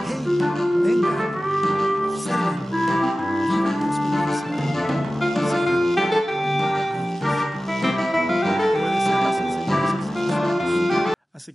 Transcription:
Already playing: E2
0.09 D2, high conga, high timbale, long guiro
0.25 F4, high conga
0.40 A3 D4 F4, high conga, high timbale, short guiro
0.56 F4, high timbale, short guiro
0.71 A1 F4, high timbale, long guiro
0.87 high conga
1.02 D2 A3 D4 F4 G4, high conga, high timbale, short guiro
1.17 A4, high conga, high timbale, short guiro
1.33 G1 G4, high timbale, long guiro
1.48 high conga
1.63 A#3 D4 G4, high conga, high timbale, short guiro
1.79 high timbale, short guiro
1.95 D2, high timbale
2.25 A#1 A#3 D4 G4, high conga, high timbale, short guiro
2.41 high timbale, short guiro
2.57 C2, high conga, high timbale, long guiro
2.72 E4, high conga
2.88 C4 E4 G4, high conga, high timbale, short guiro
3.03 C4, high timbale, short guiro
3.19 G2 E4, high timbale, long guiro
3.49 C2 C4 E4 G4, high conga, high timbale, short guiro
3.65 D4, high timbale, short guiro
3.81 D2, high conga, high timbale, long guiro
4.12 D4 F4 A4, high conga, high timbale, short guiro
4.27 G5, high timbale, short guiro
4.43 A1 A5, high timbale, long guiro
4.51 F5
4.58 low conga, high timbale
4.74 F2 D4 F4 A4 D5, short guiro
4.82 E5
4.89 low conga, low timbale, short guiro
5.05 D2, high conga, high timbale, long guiro
5.20 F4, high conga
5.35 D4 F4 A4, high conga, high timbale, short guiro
5.51 F4, high timbale, short guiro
5.66 F2 F4, high timbale, long guiro
5.97 A1 D4 F4 G4 A4, high conga, high timbale, short guiro
6.12 A4, high timbale, short guiro
6.28 G1 G4, high conga, high timbale
6.44 high conga, low conga
6.59 D4 G4 A#4, high conga, high timbale, short guiro
6.75 high timbale, short guiro
6.90 A#1, high timbale, long guiro
7.21 D2 D4 G4 A#4, high conga, low conga, high timbale, short guiro
7.37 high timbale, short guiro
7.51 C2, high conga, high timbale, long guiro
7.67 E4, high conga
7.82 C4 E4 G4, high conga, high timbale, short guiro
7.98 E4, high timbale, short guiro
8.13 E2 E4, high timbale, long guiro
8.29 F4, high conga
8.43 G2 C4 E4 G4 A#4, high conga, high timbale, low timbale, short guiro
8.59 A4, high timbale, short guiro
8.75 C2 G4, high conga, high timbale, long guiro
8.90 high conga
9.06 C4 E4 G4, high conga, high timbale, short guiro
9.22 high timbale, short guiro
9.37 E2, low timbale, long guiro
9.67 G2 C4 E4 G4, high conga, low conga, low timbale, short guiro
9.83 high conga, low timbale, short guiro
9.99 D2, high conga, high timbale, long guiro
10.14 F4, high conga
10.29 A3 D4 F4, high conga, high timbale, short guiro
10.44 F4, high timbale, short guiro
10.60 F2 F4, high timbale, long guiro
10.75 high conga
10.90 D2 A3 D4 F4 G4, high conga, high timbale, short guiro
11.05 A4, high conga, high timbale, short guiro

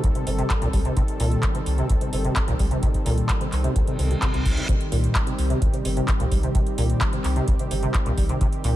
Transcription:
Already playing: D#3 G3 C4 A4
0.04 C2, kick, closed hi-hat
0.15 C3, closed hi-hat
0.27 G1 C3, open hi-hat
0.39 C3, closed hi-hat
0.50 C2, kick, clap, closed hi-hat
0.62 C2 A#2, closed hi-hat
0.73 C2 G3, kick, open hi-hat
0.85 C3, closed hi-hat
0.97 C3, kick, closed hi-hat
1.08 closed hi-hat
1.20 C2 A#2, open hi-hat
1.31 closed hi-hat
1.43 C4, kick, clap, closed hi-hat
1.55 C3, closed hi-hat
1.66 C2, open hi-hat
1.78 C3, closed hi-hat
1.89 C2, kick, closed hi-hat
2.01 C3, closed hi-hat
2.13 G1 C3, open hi-hat
2.25 C3, closed hi-hat
2.36 C2, kick, clap, closed hi-hat
2.48 C2 A#2, closed hi-hat
2.59 C2 G3, kick, open hi-hat
2.71 C3, closed hi-hat
2.83 C3, kick, closed hi-hat
2.94 kick, closed hi-hat
3.06 C2 A#2, open hi-hat
3.18 closed hi-hat
3.29 C4, kick, clap, closed hi-hat
3.41 C3, closed hi-hat
3.52 C2, clap, open hi-hat
3.64 C3, closed hi-hat
3.76 C2, kick, closed hi-hat, reverse cymbal
3.87 C3, closed hi-hat
3.99 C2 C3, open hi-hat
4.11 C3, closed hi-hat
4.22 C3, kick, clap, closed hi-hat
4.34 C2 C3, closed hi-hat
4.45 C2 G3, kick, open hi-hat
4.57 C2, closed hi-hat
4.69 C3 G4, kick, closed hi-hat
4.81 closed hi-hat
4.92 C2 A#2, open hi-hat
5.04 closed hi-hat
5.15 C4, kick, clap, closed hi-hat
5.27 C3, closed hi-hat
5.39 C2, open hi-hat
5.50 C3, closed hi-hat
5.62 C2, kick, closed hi-hat
5.73 C3, closed hi-hat
5.85 G1 C3, open hi-hat
5.97 C3, closed hi-hat
6.08 C2, kick, clap, closed hi-hat
6.20 C2 A#2, closed hi-hat
6.32 C2 G3, kick, open hi-hat
6.43 C3, closed hi-hat
6.55 C3, kick, closed hi-hat
6.66 closed hi-hat
6.78 C2 A#2, open hi-hat
6.90 closed hi-hat
7.01 C4, kick, clap, closed hi-hat
7.13 C3, closed hi-hat
7.24 C2, clap, open hi-hat
7.36 C3, closed hi-hat
7.48 C2, kick, closed hi-hat
7.59 C3, closed hi-hat
7.71 G1 C3, open hi-hat
7.83 C3, closed hi-hat
7.94 C2, kick, clap, closed hi-hat
8.06 C2 A#2, closed hi-hat
8.18 C2 G3, kick, open hi-hat
8.29 C3, closed hi-hat
8.41 C3, kick, closed hi-hat
8.53 closed hi-hat
8.64 C2 A#2, open hi-hat

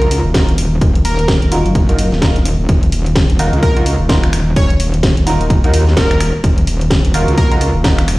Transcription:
Already playing: C#2
0.02 D#4 F4 F#4 A#4, closed hi-hat
0.11 open hi-hat
0.25 D#1
0.34 D#4 F4 F#4 A#4, kick, snare, closed hi-hat
0.49 closed hi-hat
0.58 D#1, open hi-hat
0.81 D#1, kick, closed hi-hat
0.95 closed hi-hat
1.05 D#1 A#4, open hi-hat
1.19 closed hi-hat
1.28 kick, snare, closed hi-hat
1.42 D#1, closed hi-hat
1.52 D#4 F4 F#4 A#4, open hi-hat
1.66 F#1, closed hi-hat
1.75 kick, closed hi-hat
1.89 D#4 F4 F#4 A#4, closed hi-hat
1.99 open hi-hat
2.12 D#1, snare
2.22 D#4 F4 F#4 A#4, kick, snare, closed hi-hat
2.36 D#1, closed hi-hat
2.45 open hi-hat
2.59 D#1
2.69 D#1, kick, closed hi-hat
2.83 closed hi-hat
2.92 D#1, open hi-hat
3.06 closed hi-hat
3.15 kick, snare, closed hi-hat
3.30 D#1, closed hi-hat
3.39 D#4 F4 F#4 A#4, open hi-hat
3.53 C#2, closed hi-hat
3.63 A#4, kick, closed hi-hat
3.77 D#4 F4 F#4 A#4, closed hi-hat
3.86 open hi-hat
4.00 D#1
4.09 D#4 F4 F#4 A#4, kick, snare, closed hi-hat
4.23 finger snap, closed hi-hat
4.33 D#1, finger snap, open hi-hat
4.56 D#1 C#5, kick, closed hi-hat
4.70 closed hi-hat
4.80 D#1, open hi-hat
4.94 closed hi-hat
5.03 kick, snare, closed hi-hat
5.17 D#1, closed hi-hat
5.27 D#4 F4 F#4 A#4, open hi-hat
5.41 D#1, closed hi-hat
5.50 kick, closed hi-hat
5.64 D#2 D#4 F4 F#4 A#4, closed hi-hat
5.74 open hi-hat
5.87 snare
5.97 D#1 D#4 F4 F#4 A#4, kick, snare, closed hi-hat
6.11 finger snap, closed hi-hat
6.20 finger snap, open hi-hat
6.44 D#1, kick, closed hi-hat
6.58 closed hi-hat
6.67 D#1, open hi-hat
6.81 closed hi-hat
6.90 kick, snare, closed hi-hat
7.05 D#1, closed hi-hat
7.14 D#4 F4 F#4 A#4, open hi-hat
7.28 C#2, closed hi-hat
7.38 A#4, kick, closed hi-hat
7.52 D#4 F4 F#4 A#4, closed hi-hat
7.61 open hi-hat
7.75 D#1
7.84 D#4 F4 F#4 A#4, kick, snare, closed hi-hat
7.98 finger snap, closed hi-hat
8.08 D#1, finger snap, open hi-hat

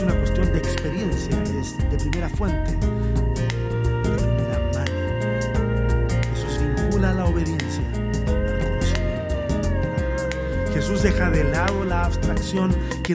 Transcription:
Already playing: C3 F3 A#3 C4 D#4 G4 G#4 D5 A#5
0.08 F1 C3 F3 G#3 A#3 D#4 C5, kick, open hi-hat, djembe slap, cabasa
0.30 djembe tone, cabasa
0.43 djembe slap, djembe bass, low conga, cabasa
0.63 F1 F3, open hi-hat, cabasa
0.78 finger snap, open hi-hat, cabasa
0.97 F1 D#3, cabasa
1.12 djembe bass, cabasa
1.31 C3 F3 G#3 A#3 D#4, open hi-hat, low conga, djembe bass, cabasa
1.45 F1, open hi-hat, cabasa
1.66 djembe tone, cabasa
1.78 F1 C3 F3 A#3 C4 D#4, kick, djembe tone, cabasa
1.99 open hi-hat, cabasa
2.13 F4, finger snap, open hi-hat, cabasa
2.34 F1, kick, cabasa
2.48 D#4, kick, cabasa
2.68 open hi-hat, low conga, cabasa
2.80 A#1 D3 G#3 A#3 C4 F4 G4 C5 D5, kick, open hi-hat, djembe slap, cabasa
2.84 F4
3.03 cabasa
3.16 djembe slap, low conga, cabasa
3.36 A#1 F3, open hi-hat, cabasa
3.50 A#4, finger snap, open hi-hat, cabasa
3.70 A#1 D3, cabasa
3.84 djembe bass, cabasa
4.03 D3 G#3 C4 F4 G4, open hi-hat, djembe bass, low conga, cabasa
4.17 A#1 D5, open hi-hat, djembe tone, cabasa
4.39 low conga, cabasa
4.52 F2 F3, kick, djembe tone, cabasa
4.73 open hi-hat, cabasa
4.86 D3 C5, finger snap, open hi-hat, cabasa
5.06 A#1, djembe tone, cabasa
5.20 G#3, cabasa
5.41 open hi-hat, cabasa
5.53 A#1 D3 G#3 C4 A#4 G5, kick, open hi-hat, djembe slap, cabasa
5.57 F4
5.75 djembe tone, cabasa
5.89 djembe slap, djembe bass, cabasa
6.09 A#1 F3, open hi-hat, cabasa
6.23 G#4, finger snap, open hi-hat, cabasa
6.43 A#1 D3, cabasa
6.57 djembe bass, cabasa
6.76 D3 G#3 C4 G5, open hi-hat, low conga, djembe bass, cabasa
6.80 F4
6.91 A#1, open hi-hat, cabasa
7.11 djembe tone, cabasa
7.25 F2 F3, kick, djembe tone, cabasa
7.46 open hi-hat, cabasa
7.59 D3, finger snap, open hi-hat, cabasa
7.79 A#1, kick, cabasa
7.93 G#3, cabasa
8.14 open hi-hat, low conga, cabasa
8.26 F1 C3 F3 G#3 A#3 C4 D#4 G4 G#4 C5, kick, open hi-hat, djembe slap, cabasa
8.48 cabasa
8.60 djembe slap, low conga, cabasa
8.81 F1 F3, open hi-hat, cabasa
8.95 D#5, finger snap, open hi-hat, cabasa
9.16 F1 D#3, cabasa
9.29 D#5, djembe bass, cabasa
9.34 D5
9.47 C3 F3 G#3 A#3, open hi-hat, djembe bass, low conga, cabasa
9.51 D#4
9.63 F1 C5, open hi-hat, djembe tone, cabasa
9.83 low conga, cabasa
9.97 C2 F3, kick, djembe tone, cabasa
10.18 open hi-hat, cabasa
10.32 D#3, finger snap, open hi-hat, cabasa
10.52 F1, djembe tone, cabasa
10.65 G#3, cabasa
10.86 open hi-hat, cabasa
10.98 F1 C3 F3 G#3 A#3, kick, open hi-hat, djembe slap, cabasa
11.02 D#4
11.20 djembe tone, cabasa
11.34 djembe slap, low conga, djembe bass, cabasa
11.54 F1 F3, open hi-hat, cabasa
11.68 finger snap, open hi-hat, cabasa
11.88 F1 D#3, cabasa
12.03 djembe bass, cabasa
12.22 C3 F3 G#3 A#3 D#4, open hi-hat, low conga, djembe bass, cabasa
12.36 D#2, cross-stick, open hi-hat, cabasa
12.57 cross-stick, djembe tone, cabasa
12.68 C2 C3 F3 A#3, kick, djembe tone, cabasa
12.72 D#4
12.91 cross-stick, open hi-hat, djembe tone, cabasa

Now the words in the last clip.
una cuestión de experiencia, es de primera fuente, eh, de primera mano. Jesús vincula la obediencia al conocimiento de la verdad. Jesús deja de lado la abstracción que